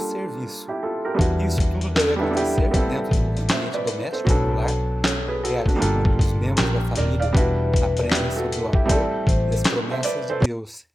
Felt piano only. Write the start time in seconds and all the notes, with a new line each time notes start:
Already playing: G3 A#3 D4 F4 A4
0.68 E4 G4
0.83 F4 A4
1.05 G4 A#4
1.14 G3 B3 D4
1.19 E4 F#4
2.16 G3 B3 D4
2.20 E4 A4
2.31 G3 B3 D4
2.35 E4 G4
2.71 G3 B3 C4
2.75 E4 A4
3.51 C5 E5
3.74 B4 D5
4.13 A4 C5
4.25 F#3 B3 C#4
4.29 D4 A4
5.04 A4 C#5
5.28 G#4 B4
5.43 F#4 A4
5.68 D4 F#4
5.76 G3 A#3 D4
5.80 F4 A4
6.57 G4 A#4
6.97 A#4 D5
7.20 D5 F5
7.33 G3 B3 D4
7.37 E4 F#4
8.14 G4 B4
8.36 F#4 A4
8.74 E4 G4
8.85 G3 A3 C4
8.90 E4 A4
9.91 C5 E5
10.04 B4 D5
10.30 A4 C5
10.40 F#3 B3